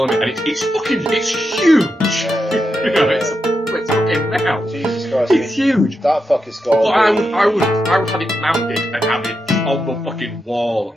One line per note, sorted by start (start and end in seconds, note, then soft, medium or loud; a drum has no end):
0.08 1.05 A3 medium
0.08 0.43 A4 medium
0.08 taiko rim medium
0.37 0.67 A#4 medium
0.61 0.91 A4 medium
0.85 1.15 A#4 medium
1.06 1.52 A#3 medium
1.06 1.40 A4 medium
1.34 2.57 A#4 medium
1.52 2.48 A3 medium
1.58 2.29 D5 medium
1.81 2.10 F5 medium
2.00 4.83 E3 medium
2.00 taiko high medium
2.04 3.54 E5 medium
2.29 3.89 D5 medium
2.51 2.80 A4 medium
2.74 3.02 A#4 medium
2.96 3.43 A3 medium
2.96 3.27 A4 medium
3.21 3.50 A#4 medium
3.44 3.91 A#3 medium
3.44 3.73 A4 medium
3.67 3.98 A#4 medium
3.88 6.69 A2 medium
3.88 4.84 A3 medium
3.88 4.21 A4 medium
3.88 taiko rim medium
4.15 4.44 A#4 medium
4.38 7.13 A4 medium
4.84 5.30 A#3 medium
4.84 taiko high soft
5.30 6.24 A3 medium
5.77 taiko high medium
6.72 7.17 A3 medium
7.17 7.62 A#3 medium
7.60 10.42 A2 medium
7.60 8.55 A3 loud
7.60 7.91 A4 medium
7.60 taiko rim medium
7.85 9.69 A#4 medium
8.08 9.02 D5 medium
8.29 8.60 E5 medium
8.54 9.02 A#3 medium
8.54 8.82 F5 loud
8.76 9.30 E5 medium
9.02 9.97 A3 medium
9.02 10.42 D5 medium
9.24 9.54 F5 medium
9.48 10.42 E3 medium
9.48 10.42 E5 medium
9.48 taiko high medium